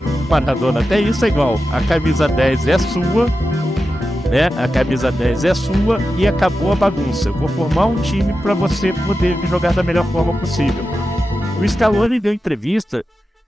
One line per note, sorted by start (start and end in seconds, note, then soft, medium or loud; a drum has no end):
0.00 0.27 E4 medium
0.00 0.27 D5 medium
0.00 0.29 C6 medium
0.05 0.24 C#2 medium
0.05 0.19 E3 medium
0.05 0.19 B3 medium
0.05 0.19 D4 medium
0.05 0.21 D4 medium
0.05 0.18 E4 medium
0.05 0.17 B4 medium
0.05 open hi-hat medium
0.05 muted conga soft
0.05 high conga medium
0.18 muted clean electric guitar stroke soft
0.29 0.49 D2 loud
0.29 0.44 D3 medium
0.29 0.53 F3 medium
0.29 0.53 C4 medium
0.29 0.53 E4 loud
0.29 2.02 F4 medium
0.29 2.02 E5 medium
0.29 4.22 C6 medium
0.29 kick loud
0.29 closed hi-hat medium
0.53 0.68 F3 medium
0.53 0.65 C4 medium
0.53 0.65 E4 loud
0.53 muted clean electric guitar stroke soft
0.53 open hi-hat medium
0.67 0.77 D3 medium
0.67 0.79 F3 medium
0.67 0.72 C4 soft
0.67 0.79 C4 medium
0.67 0.72 E4 soft
0.67 0.79 F4 medium
0.79 0.94 D3 medium
0.79 kick loud
0.79 snare loud
0.79 clap medium
0.79 closed hi-hat medium
0.92 1.05 F3 medium
0.92 1.02 C4 medium
0.92 1.02 E4 medium
0.92 muted clean electric guitar stroke soft
0.92 high conga medium
1.03 1.23 D2 medium
1.03 1.19 F3 medium
1.03 1.09 C4 soft
1.03 1.17 C4 medium
1.03 1.09 E4 soft
1.03 1.17 F4 medium
1.03 open hi-hat medium
1.17 muted clean electric guitar stroke soft
1.17 high conga medium
1.17 low conga medium
1.28 1.43 D3 medium
1.28 1.43 F3 medium
1.28 1.41 C4 medium
1.28 1.41 E4 medium
1.28 kick loud
1.28 closed hi-hat medium
1.28 low conga medium
1.42 1.55 F3 medium
1.42 1.53 C4 medium
1.42 1.53 E4 medium
1.42 muted clean electric guitar stroke soft
1.53 1.80 D2 medium
1.53 1.60 C4 soft
1.53 1.60 E4 soft
1.53 muted clean electric guitar stroke soft
1.53 open hi-hat medium
1.67 1.77 F3 medium
1.67 1.77 C4 medium
1.67 1.78 E4 medium
1.78 1.98 C2 medium
1.78 1.93 D3 medium
1.78 muted clean electric guitar stroke soft
1.78 kick medium
1.78 snare medium
1.78 clap medium
1.78 closed hi-hat soft
1.92 muted clean electric guitar stroke medium
2.03 2.21 D#2 loud
2.03 2.17 G3 medium
2.03 2.19 G3 medium
2.03 2.16 C4 medium
2.03 2.17 C4 medium
2.03 2.16 F4 medium
2.03 2.15 F4 medium
2.03 4.25 G4 medium
2.03 4.25 F5 medium
2.03 open hi-hat medium
2.03 muted conga soft
2.03 high conga medium
2.17 2.22 C4 soft
2.17 2.22 F4 soft
2.17 muted clean electric guitar stroke soft
2.27 2.46 D#2 loud
2.27 2.42 G3 medium
2.27 2.51 G3 medium
2.27 2.42 C4 medium
2.27 2.52 C4 loud
2.27 2.42 F4 loud
2.27 2.52 F4 loud
2.27 kick loud
2.27 closed hi-hat medium
2.27 muted conga soft
2.42 high conga medium
2.53 2.81 D#2 medium
2.53 2.67 D#3 medium
2.53 muted clean electric guitar stroke soft
2.53 open hi-hat medium
2.53 muted conga soft
2.67 2.79 G3 medium
2.67 2.77 G3 medium
2.67 2.76 C4 medium
2.67 2.77 C4 medium
2.67 2.77 F4 medium
2.78 2.92 C4 medium
2.78 2.92 F4 medium
2.78 kick loud
2.78 snare loud
2.78 clap medium
2.78 closed hi-hat medium
2.90 3.04 D#3 medium
2.90 muted clean electric guitar stroke soft
2.90 high conga medium
3.01 3.20 D2 medium
3.01 3.14 G3 medium
3.01 3.14 C4 medium
3.01 3.16 C4 medium
3.01 3.13 F4 medium
3.01 3.16 F4 medium
3.01 open hi-hat medium
3.01 muted conga soft
3.15 3.26 G3 soft
3.15 3.26 C4 medium
3.15 3.26 F4 medium
3.15 high conga medium
3.15 low conga medium
3.27 kick loud
3.27 closed hi-hat medium
3.27 muted conga soft
3.27 low conga medium
3.40 3.49 D#2 medium
3.40 3.53 G3 medium
3.40 3.53 C4 medium
3.40 3.53 F4 medium
3.40 muted clean electric guitar stroke soft
3.50 3.65 D#3 medium
3.50 3.70 D#3 medium
3.50 3.66 G3 medium
3.50 3.63 C4 medium
3.50 3.62 F4 medium
3.50 open hi-hat medium
3.50 muted conga soft
3.63 3.76 G3 medium
3.63 3.73 C4 medium
3.63 3.73 F4 medium
3.63 muted clean electric guitar stroke soft
3.74 3.95 D#2 medium
3.74 3.81 C4 soft
3.74 3.81 F4 soft
3.74 muted clean electric guitar stroke soft
3.74 kick medium
3.74 snare medium
3.74 clap medium
3.74 closed hi-hat soft
3.88 4.01 D#3 medium
3.88 3.99 G3 medium
3.88 4.00 C4 medium
3.88 3.99 F4 medium
4.00 4.19 B1 medium
4.00 4.14 G3 medium
4.00 4.16 G3 medium
4.00 4.14 C4 medium
4.00 4.13 C4 medium
4.00 4.14 F4 medium
4.00 4.13 F4 medium
4.00 open hi-hat medium
4.00 muted conga soft
4.00 high conga medium
4.14 muted clean electric guitar stroke soft
4.24 4.44 C2 loud
4.24 4.39 C3 medium
4.24 4.47 D4 medium
4.24 4.48 E4 medium
4.24 8.18 E4 medium
4.24 4.48 B4 medium
4.24 kick loud
4.24 closed hi-hat medium
4.28 8.18 D5 medium
4.28 8.18 B5 medium
4.49 4.64 E3 medium
4.49 4.62 B3 medium
4.49 4.62 D4 loud
4.49 muted clean electric guitar stroke soft
4.49 open hi-hat medium
4.62 4.73 C3 medium
4.62 4.68 B3 soft
4.62 4.68 D4 soft
4.62 4.74 D4 medium
4.62 4.74 E4 medium
4.62 4.74 C5 medium
4.75 4.89 C3 medium
4.75 muted clean electric guitar stroke soft
4.75 kick loud
4.75 snare loud
4.75 clap medium
4.75 closed hi-hat medium
4.75 muted conga soft
4.87 5.00 E3 medium
4.87 4.99 B3 medium
4.87 4.99 D4 medium
4.87 muted clean electric guitar stroke soft
4.87 high conga medium
4.99 5.18 C2 medium
4.99 5.05 B3 soft
4.99 5.14 D4 medium
4.99 5.06 D4 soft
4.99 5.12 E4 medium
4.99 5.12 C5 medium
4.99 open hi-hat medium
5.13 muted clean electric guitar stroke soft
5.13 high conga medium
5.13 low conga medium
5.24 5.38 C3 soft
5.24 5.45 D4 medium
5.24 5.38 E4 medium
5.24 5.38 B4 loud
5.24 kick loud
5.24 closed hi-hat medium
5.24 muted conga soft
5.24 low conga medium
5.37 5.50 E3 medium
5.37 5.48 B3 medium
5.37 5.48 D4 medium
5.37 muted clean electric guitar stroke soft
5.49 5.67 C2 medium
5.49 5.55 B3 soft
5.49 5.55 D4 soft
5.49 muted clean electric guitar stroke soft
5.49 open hi-hat medium
5.63 5.72 D4 soft
5.63 5.73 E4 soft
5.63 5.73 B4 medium
5.73 5.92 B1 medium
5.73 5.88 C3 medium
5.73 muted clean electric guitar stroke soft
5.73 kick medium
5.73 snare medium
5.73 clap medium
5.73 closed hi-hat soft
5.88 muted clean electric guitar stroke soft
5.97 6.16 B1 medium
5.97 6.12 E3 medium
5.97 6.10 B3 medium
5.97 6.10 D4 medium
5.97 6.13 D4 medium
5.97 6.12 E4 medium
5.97 6.11 B4 medium
5.97 open hi-hat medium
5.97 high conga medium
6.11 6.16 B3 soft
6.11 6.16 D4 soft
6.11 muted clean electric guitar stroke soft
6.22 6.41 C2 loud
6.22 6.36 E3 medium
6.22 6.36 B3 medium
6.22 6.36 D4 loud
6.22 6.46 D4 medium
6.22 6.47 E4 loud
6.22 6.47 B4 loud
6.22 kick loud
6.22 closed hi-hat medium
6.22 muted conga soft
6.48 6.75 C2 medium
6.48 6.62 C3 medium
6.48 open hi-hat medium
6.48 muted conga soft
6.60 6.73 E3 medium
6.60 6.70 B3 medium
6.60 6.71 D4 medium
6.60 6.70 D4 medium
6.60 6.72 E4 medium
6.60 6.71 B4 medium
6.71 6.86 B3 medium
6.71 6.86 D4 medium
6.71 kick loud
6.71 snare loud
6.71 clap medium
6.71 closed hi-hat medium
6.71 muted conga soft
6.86 6.98 C3 medium
6.86 muted clean electric guitar stroke soft
6.86 high conga medium
6.96 7.15 D2 medium
6.96 7.11 B3 medium
6.96 7.09 D4 medium
6.96 7.11 D4 medium
6.96 7.09 E4 medium
6.96 7.08 B4 medium
6.96 open hi-hat medium
7.09 7.21 D4 medium
7.09 7.21 E4 medium
7.09 7.20 B4 medium
7.09 high conga medium
7.09 low conga medium
7.22 kick loud
7.22 closed hi-hat medium
7.22 low conga medium
7.34 7.44 C2 medium
7.34 7.47 E3 medium
7.34 7.47 B3 medium
7.34 7.47 D4 medium
7.34 muted clean electric guitar stroke soft
7.46 7.60 C3 medium
7.46 7.65 C3 medium
7.46 7.61 D4 medium
7.46 7.59 E4 medium
7.46 7.58 B4 medium
7.46 open hi-hat medium
7.46 muted conga soft
7.59 7.72 E3 medium
7.59 7.69 B3 medium
7.59 7.70 D4 medium
7.59 muted clean electric guitar stroke soft
7.70 7.90 D2 medium
7.70 7.76 B3 soft
7.70 7.77 D4 soft
7.70 muted clean electric guitar stroke soft
7.70 kick medium
7.70 snare medium
7.70 clap medium
7.70 closed hi-hat soft
7.70 muted conga soft
7.83 7.96 C3 medium
7.83 7.93 D4 medium
7.83 7.94 E4 medium
7.83 7.94 B4 medium
7.95 8.15 C#2 medium
7.95 8.10 E3 medium
7.95 8.10 B3 medium
7.95 8.10 D4 medium
7.95 8.08 E4 medium
7.95 8.07 B4 medium
7.95 open hi-hat medium
7.95 muted conga soft
7.95 high conga medium
8.09 muted clean electric guitar stroke soft
8.19 8.39 D2 loud
8.19 8.34 D3 medium
8.19 8.43 F3 medium
8.19 8.43 C4 medium
8.19 8.43 E4 loud
8.19 9.92 F4 medium
8.19 9.92 E5 medium
8.19 9.92 C6 medium
8.19 kick loud
8.19 closed hi-hat medium
8.45 8.59 F3 medium
8.45 8.57 C4 medium
8.45 8.57 E4 loud
8.45 open hi-hat medium
8.58 8.68 D3 medium
8.58 8.68 F3 medium
8.58 8.69 C4 medium
8.58 8.64 C4 soft
8.58 8.63 E4 soft
8.58 8.69 F4 medium
8.70 8.84 D3 medium
8.70 kick loud
8.70 snare loud
8.70 clap medium
8.70 closed hi-hat medium
8.81 8.95 F3 medium
8.81 8.93 C4 medium
8.81 8.92 E4 medium
8.81 muted clean electric guitar stroke soft
8.81 high conga medium
8.94 9.14 D2 loud
8.94 9.10 F3 medium
8.94 9.00 C4 soft
8.94 9.09 C4 medium
8.94 9.00 E4 soft
8.94 9.09 F4 medium
8.94 open hi-hat medium
8.94 muted conga soft
9.09 muted clean electric guitar stroke soft
9.09 high conga medium
9.09 low conga medium
9.19 9.33 D3 medium
9.19 9.35 F3 medium
9.19 9.33 C4 medium
9.19 9.32 E4 medium
9.19 kick loud
9.19 closed hi-hat medium
9.19 muted conga soft
9.19 low conga medium
9.31 9.45 F3 medium
9.31 9.42 C4 medium
9.31 9.43 E4 medium
9.31 muted clean electric guitar stroke medium
9.44 9.63 D2 medium
9.44 9.49 C4 soft
9.44 9.50 E4 soft
9.44 muted clean electric guitar stroke soft
9.44 open hi-hat medium
9.58 9.68 F3 medium
9.58 9.68 C4 medium
9.58 9.68 E4 medium
9.69 9.88 C2 medium
9.69 9.83 D3 medium
9.69 kick medium
9.69 snare medium
9.69 clap medium
9.69 closed hi-hat soft
9.83 muted clean electric guitar stroke soft
9.92 10.13 G1 medium
9.92 10.07 A3 medium
9.92 10.05 B3 medium
9.92 10.09 B3 medium
9.92 10.06 F4 medium
9.92 10.07 F4 medium
9.92 10.06 A4 medium
9.92 12.06 F5 medium
9.92 12.06 B5 medium
9.92 open hi-hat medium
9.92 muted conga soft
9.92 high conga medium
9.96 12.06 A4 medium
10.06 10.11 B3 soft
10.06 10.12 F4 soft
10.06 muted clean electric guitar stroke medium
10.17 10.37 G1 loud
10.17 10.32 A3 medium
10.17 10.32 B3 medium
10.17 10.42 B3 medium
10.17 10.32 F4 loud
10.17 10.42 F4 medium
10.17 10.42 A4 medium
10.17 kick medium
10.17 closed hi-hat medium
10.33 high conga medium
10.42 10.71 G1 medium
10.42 10.57 G2 medium
10.42 10.57 D3 medium
10.42 muted clean electric guitar stroke soft
10.42 open hi-hat medium
10.42 muted conga soft
10.56 10.69 A3 medium
10.56 10.65 B3 medium
10.56 10.67 B3 medium
10.56 10.66 F4 medium
10.56 10.68 F4 medium
10.56 10.67 A4 medium
10.67 10.81 B3 medium
10.67 10.82 F4 medium
10.67 kick loud
10.67 snare loud
10.67 clap medium
10.67 closed hi-hat medium
10.79 10.93 G2 medium
10.79 10.93 D3 medium
10.79 muted clean electric guitar stroke medium
10.79 high conga medium
10.92 11.11 F1 medium
10.92 11.06 B3 medium
10.92 11.05 B3 medium
10.92 11.07 F4 medium
10.92 11.05 F4 medium
10.92 11.04 A4 loud
10.92 open hi-hat medium
11.05 11.17 B3 soft
11.05 11.16 F4 medium
11.05 11.16 A4 medium
11.05 high conga medium
11.05 low conga medium
11.18 kick loud
11.18 closed hi-hat medium
11.18 muted conga soft
11.18 low conga medium
11.30 11.39 G1 medium
11.30 11.43 A3 medium
11.30 11.43 B3 medium
11.30 11.43 F4 medium
11.30 muted clean electric guitar stroke soft
11.41 11.69 G2 medium
11.41 11.56 G2 medium
11.41 11.56 D3 medium
11.41 11.57 B3 medium
11.41 11.54 F4 medium
11.41 11.54 A4 medium
11.41 open hi-hat medium
11.41 muted conga soft
11.55 11.68 A3 medium
11.55 11.68 B3 medium
11.55 11.68 F4 medium
11.55 muted clean electric guitar stroke soft
11.67 11.86 F2 medium
11.67 muted clean electric guitar stroke soft
11.67 kick medium
11.67 snare medium
11.67 clap medium
11.67 closed hi-hat soft
11.67 muted conga soft
11.80 11.91 B3 medium
11.80 11.91 F4 medium
11.80 11.91 A4 medium
11.91 12.06 B1 medium
11.91 12.06 A3 medium
11.91 12.06 B3 medium
11.91 12.05 F4 medium
11.91 12.06 F4 medium
11.91 12.04 A4 medium
11.91 open hi-hat medium
11.91 high conga medium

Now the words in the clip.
Maradona, até isso é igual. A camisa 10 é sua, né? A camisa 10 é sua e acabou a bagunça. Eu vou formar um time para você poder jogar da melhor forma possível. O Scaloni deu entrevista